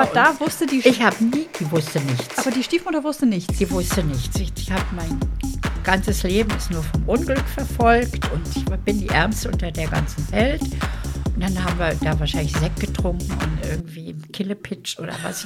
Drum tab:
CC |----------------|----------------|x---------------|----------------|
RD |----------------|----------------|----------------|----------------|
HH |x-oxxxoxx-oxx-ox|x-oxxxox--------|x-oxxxoxx-oxx-ox|x-oxxxoxx-oxx-ox|
CP |----------------|----------------|----x-------x---|----x------xx---|
SD |o-o-o-o-o-o-o-o-|oooooooo--------|----------------|----------------|
CG |--o------------o|--o---o---------|--o------------o|--o-------------|
BD |o---o---o---o---|o---o-----------|o---o---o---o---|o---o---o---o---|

CC |----------------|----------------|----------------|----------------|
RD |----------------|----------------|--x---x---x---x-|--x---x---x---x-|
HH |x-oxxxoxx-oxx-ox|x-oxxxoxx-oxx-ox|x-oxxxoxx-oxx-ox|x-oxxxoxx-oxx-ox|
CP |----x-------x---|----x------xx---|----x-------x---|----x------xx---|
SD |----------------|----------------|----------------|----------------|
CG |--o------------o|--o-------------|--o------------o|--o-------------|
BD |o---o---o---o---|o---o---o---o---|o---o---o---o---|o---o---o---o---|